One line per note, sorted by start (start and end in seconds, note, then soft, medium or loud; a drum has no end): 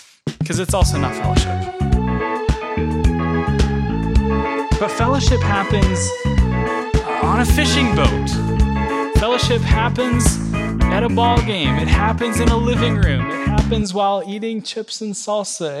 0.27 snare medium
0.41 high tom medium
0.54 mid tom medium
0.69 floor tom medium
0.81 1.04 F#1 loud
0.81 1.92 F#4 medium
0.81 1.92 F#5 medium
0.81 muted clean electric guitar stroke soft
0.81 kick loud
0.81 closed hi-hat medium
0.95 1.06 A3 medium
0.95 1.06 E4 medium
0.95 1.07 G#4 medium
0.95 1.08 C#5 medium
1.08 1.22 A3 medium
1.08 1.22 E4 medium
1.08 1.23 G#4 medium
1.08 1.22 C#5 medium
1.23 1.35 F#1 medium
1.23 muted clean electric guitar stroke soft
1.23 closed hi-hat soft
1.36 1.60 F#2 medium
1.36 muted clean electric guitar stroke soft
1.36 kick loud
1.36 snare loud
1.36 clap medium
1.36 closed hi-hat medium
1.51 muted clean electric guitar stroke soft
1.80 1.91 C#2 medium
1.80 muted clean electric guitar stroke soft
1.80 closed hi-hat soft
1.92 2.15 B1 loud
1.92 3.03 A4 medium
1.92 3.03 A5 medium
1.92 muted clean electric guitar stroke soft
1.92 kick loud
1.92 closed hi-hat medium
2.07 2.19 B3 soft
2.07 2.19 E4 soft
2.07 2.19 A4 soft
2.07 2.20 C#5 medium
2.20 2.38 B3 medium
2.20 2.34 E4 medium
2.20 2.34 A4 medium
2.20 2.34 C#5 medium
2.35 muted clean electric guitar stroke soft
2.35 closed hi-hat soft
2.48 muted clean electric guitar stroke soft
2.48 kick loud
2.48 snare loud
2.48 clap medium
2.48 closed hi-hat medium
2.61 2.74 B3 medium
2.61 2.75 E4 soft
2.61 2.75 A4 medium
2.61 2.76 D#5 medium
2.75 2.99 D#2 medium
2.75 muted clean electric guitar stroke soft
2.90 muted clean electric guitar stroke soft
2.90 closed hi-hat soft
3.04 3.39 E2 loud
3.04 3.86 G#4 medium
3.04 3.86 G#5 medium
3.04 muted clean electric guitar stroke soft
3.04 kick loud
3.04 closed hi-hat medium
3.19 3.32 B3 medium
3.19 3.32 E4 medium
3.19 3.32 G#4 medium
3.19 3.33 C#5 medium
3.33 3.46 B3 medium
3.33 3.47 E4 medium
3.33 3.47 G#4 medium
3.33 3.46 C#5 medium
3.47 3.58 C#2 medium
3.47 muted clean electric guitar stroke soft
3.47 closed hi-hat soft
3.59 3.83 C#2 medium
3.59 muted clean electric guitar stroke soft
3.59 kick loud
3.59 snare loud
3.59 clap medium
3.59 closed hi-hat medium
3.75 muted clean electric guitar stroke soft
3.89 4.11 A1 medium
3.89 5.24 A4 medium
3.89 5.24 A5 medium
4.03 muted clean electric guitar stroke soft
4.03 closed hi-hat soft
4.15 4.38 C#2 medium
4.15 muted clean electric guitar stroke soft
4.15 kick loud
4.15 closed hi-hat medium
4.30 4.43 C#4 medium
4.30 4.43 E4 medium
4.30 4.43 G#4 medium
4.30 4.42 C#5 medium
4.44 4.61 C#4 medium
4.44 4.59 E4 medium
4.44 4.59 G#4 medium
4.44 4.58 C#5 medium
4.58 muted clean electric guitar stroke soft
4.58 closed hi-hat soft
4.71 muted clean electric guitar stroke soft
4.71 kick medium
4.71 snare medium
4.71 clap medium
4.71 closed hi-hat medium
4.88 5.00 C#4 medium
4.88 5.00 E4 medium
4.88 5.00 G#4 medium
4.88 5.02 D#5 medium
5.00 5.22 F1 medium
5.00 muted clean electric guitar stroke soft
5.14 muted clean electric guitar stroke soft
5.14 closed hi-hat soft
5.27 5.50 F#1 loud
5.27 6.37 B4 medium
5.27 6.37 B5 medium
5.27 muted clean electric guitar stroke soft
5.27 kick loud
5.27 closed hi-hat medium
5.42 5.55 A3 medium
5.42 5.55 E4 medium
5.42 5.55 G#4 medium
5.42 5.56 C#5 medium
5.55 5.69 A3 medium
5.55 5.69 E4 medium
5.55 5.69 G#4 medium
5.55 5.69 C#5 medium
5.55 open hi-hat medium
5.70 5.80 F#1 medium
5.70 muted clean electric guitar stroke soft
5.70 closed hi-hat soft
5.82 6.05 F#2 loud
5.82 muted clean electric guitar stroke soft
5.82 kick loud
5.82 snare loud
5.82 clap medium
5.82 closed hi-hat medium
5.97 muted clean electric guitar stroke soft
6.10 open hi-hat medium
6.25 6.35 C#2 medium
6.25 muted clean electric guitar stroke soft
6.25 closed hi-hat soft
6.38 6.60 B1 loud
6.38 7.47 A4 medium
6.38 7.47 A5 medium
6.38 muted clean electric guitar stroke soft
6.38 kick loud
6.38 closed hi-hat medium
6.51 6.64 B3 soft
6.51 6.65 E4 medium
6.51 6.64 A4 medium
6.51 6.64 C#5 medium
6.65 6.83 B3 medium
6.65 6.79 E4 medium
6.65 6.79 A4 medium
6.65 6.79 C#5 medium
6.65 open hi-hat medium
6.80 muted clean electric guitar stroke medium
6.80 closed hi-hat soft
6.94 muted clean electric guitar stroke soft
6.94 kick medium
6.94 snare loud
6.94 clap medium
6.94 closed hi-hat medium
7.09 7.20 B3 medium
7.09 7.20 E4 medium
7.09 7.20 A4 medium
7.09 7.22 D#5 medium
7.21 7.44 D#2 medium
7.21 muted clean electric guitar stroke soft
7.21 open hi-hat medium
7.36 muted clean electric guitar stroke soft
7.36 closed hi-hat soft
7.49 7.84 E2 loud
7.49 8.31 G#4 medium
7.49 8.31 G#5 medium
7.49 muted clean electric guitar stroke soft
7.49 kick loud
7.49 closed hi-hat medium
7.65 7.77 B3 medium
7.65 7.78 E4 medium
7.65 7.78 G#4 medium
7.65 7.78 C#5 medium
7.78 7.91 B3 medium
7.78 7.91 E4 medium
7.78 7.91 G#4 medium
7.78 7.92 C#5 medium
7.78 open hi-hat medium
7.92 8.02 C#2 medium
7.92 muted clean electric guitar stroke soft
7.92 closed hi-hat soft
8.05 8.27 C#2 medium
8.05 muted clean electric guitar stroke soft
8.05 kick loud
8.05 snare loud
8.05 clap medium
8.05 closed hi-hat medium
8.22 muted clean electric guitar stroke soft
8.32 8.54 A1 medium
8.32 9.69 A4 medium
8.32 9.69 A5 medium
8.32 open hi-hat medium
8.47 muted clean electric guitar stroke soft
8.47 closed hi-hat soft
8.60 8.82 C#2 medium
8.60 muted clean electric guitar stroke soft
8.60 kick loud
8.60 closed hi-hat medium
8.76 8.88 C#4 soft
8.76 8.87 E4 medium
8.76 8.87 G#4 medium
8.76 8.87 C#5 medium
8.88 9.05 C#4 medium
8.88 9.04 E4 medium
8.88 9.04 G#4 medium
8.88 9.03 C#5 loud
8.88 open hi-hat medium
9.03 muted clean electric guitar stroke medium
9.03 closed hi-hat soft
9.15 muted clean electric guitar stroke soft
9.15 kick loud
9.15 snare medium
9.15 clap medium
9.15 closed hi-hat medium
9.31 9.43 C#4 medium
9.31 9.44 E4 medium
9.31 9.44 G#4 medium
9.31 9.45 D#5 medium
9.42 9.65 F1 medium
9.42 muted clean electric guitar stroke soft
9.42 open hi-hat medium
9.58 muted clean electric guitar stroke soft
9.58 closed hi-hat medium
9.71 9.93 F#1 loud
9.71 9.88 A3 medium
9.71 9.86 E4 medium
9.71 9.86 G#4 medium
9.71 9.85 C#5 medium
9.71 kick loud
9.71 closed hi-hat medium
9.86 muted clean electric guitar stroke medium
9.86 snare soft
9.99 10.12 A3 medium
9.99 10.13 E4 medium
9.99 10.13 G#4 medium
9.99 10.12 C#5 medium
9.99 open hi-hat medium
10.12 10.23 F#1 medium
10.12 10.25 A3 soft
10.12 10.26 E4 medium
10.12 10.26 G#4 medium
10.12 10.25 C#5 medium
10.12 closed hi-hat soft
10.26 10.49 A1 medium
10.26 kick loud
10.26 snare loud
10.26 clap loud
10.26 closed hi-hat medium
10.41 muted clean electric guitar stroke soft
10.53 10.76 A1 medium
10.53 10.70 A3 medium
10.53 10.67 E4 medium
10.53 10.67 G#4 medium
10.53 10.67 D#5 medium
10.53 open hi-hat medium
10.67 muted clean electric guitar stroke soft
10.67 closed hi-hat soft
10.80 11.04 B1 loud
10.80 10.98 B3 medium
10.80 10.96 E4 medium
10.80 10.96 A4 medium
10.80 10.94 C#5 medium
10.80 kick medium
10.80 closed hi-hat medium
10.95 muted clean electric guitar stroke soft
11.09 11.32 F#2 medium
11.09 muted clean electric guitar stroke soft
11.09 open hi-hat medium
11.23 11.36 B3 medium
11.23 11.36 E4 medium
11.23 11.36 A4 medium
11.23 11.36 D#5 medium
11.23 closed hi-hat soft
11.37 11.49 B2 medium
11.37 kick medium
11.37 snare loud
11.37 clap medium
11.37 closed hi-hat medium
11.52 muted clean electric guitar stroke soft
11.64 11.76 C#2 medium
11.64 11.82 B3 medium
11.64 11.80 E4 medium
11.64 11.79 A4 medium
11.64 11.80 D#5 medium
11.64 open hi-hat medium
11.79 11.92 D#2 medium
11.79 muted clean electric guitar stroke soft
11.79 closed hi-hat medium
11.92 12.15 E2 loud
11.92 12.10 B3 medium
11.92 12.07 E4 medium
11.92 12.07 G#4 medium
11.92 12.06 C#5 medium
11.92 kick loud
11.92 closed hi-hat medium
12.07 muted clean electric guitar stroke soft
12.07 snare soft
12.20 12.34 B3 medium
12.20 12.34 E4 medium
12.20 12.35 G#4 medium
12.20 12.35 C#5 medium
12.20 open hi-hat medium
12.35 12.46 E2 medium
12.35 12.48 B3 soft
12.35 12.48 E4 medium
12.35 12.48 G#4 soft
12.35 12.48 C#5 medium
12.35 closed hi-hat soft
12.47 12.70 C#2 medium
12.47 muted clean electric guitar stroke soft
12.47 kick loud
12.47 snare loud
12.47 clap medium
12.47 closed hi-hat medium
12.63 muted clean electric guitar stroke soft
12.75 13.20 A1 medium
12.75 12.93 C#4 medium
12.75 12.91 E4 medium
12.75 12.90 G#4 medium
12.75 12.91 D#5 medium
12.75 open hi-hat medium
12.90 muted clean electric guitar stroke soft
12.90 closed hi-hat soft
13.03 muted clean electric guitar stroke soft
13.03 kick loud
13.03 closed hi-hat medium
13.19 13.32 C#4 medium
13.19 13.32 E4 medium
13.19 13.32 G#4 medium
13.19 13.33 C#5 medium
13.31 13.46 C#4 medium
13.31 13.46 E4 medium
13.31 13.46 G#4 medium
13.31 13.46 C#5 medium
13.31 open hi-hat medium
13.45 13.57 C#2 medium
13.45 muted clean electric guitar stroke soft
13.45 closed hi-hat soft
13.58 13.81 C#2 loud
13.58 kick loud
13.58 snare loud
13.58 clap medium
13.58 closed hi-hat medium
13.75 muted clean electric guitar stroke medium